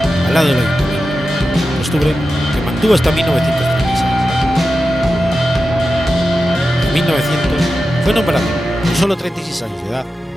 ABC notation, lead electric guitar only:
X:1
M:4/4
L:1/8
Q:"Swing" 1/4=80
K:Ephr
V:1 name="Lead electric guitar"
d4 z4 | e2 g g e2 e2 | e d6 z |]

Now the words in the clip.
al lado del ayuntamiento, costumbre que mantuvo hasta 1936. En 1900 fue nombrado, con solo 36 años de edad,